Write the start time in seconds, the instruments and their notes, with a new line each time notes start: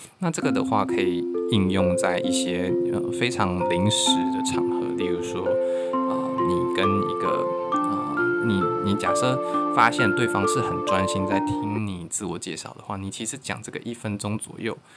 0.42 celesta C4
0.89 celesta F4
1.35 celesta A4
1.79 celesta C5
2.24 celesta C4
2.69 celesta F4
3.60 celesta C5 A#5
4.06 string section F3 C4 A4, celesta C4 A5
4.54 celesta F4
5.01 celesta A4
5.46 celesta C5
5.93 celesta C4 C6
6.38 celesta F4 C6
6.83 celesta A4 D6
7.20 celesta D6
7.25 celesta C5 C6
7.72 string section D4, celesta D4 D6
8.17 celesta F4 F6
8.61 celesta A4 E6
9.06 celesta D5 D6
9.54 celesta D4 D6
9.98 celesta F4 F6
10.43 celesta A4 D6
10.87 celesta D5 C6
11.32 celesta D4 A#5, string section D4 A#4